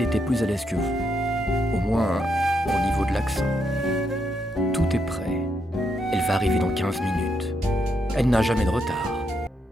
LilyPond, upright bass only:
\new Staff \with { instrumentName = "Upright bass" } { \clef bass \time 4/4 \key d \minor \tempo 4 = 127 d,4. a,,8 a,,4 a,,4 | e,4. bis,,8 bis,,4 bis,,4 | a,,4. e,8 e,4 e,4 | aes,,4. ees,8 ees,4 ees,4 |
g,,4. d,8 d,4 d,4 | }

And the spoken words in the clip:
était plus à l'aise que vous, au moins au niveau de l'accent. Tout est prêt. Elle va arriver dans 15 minutes. Elle n'a jamais de retard.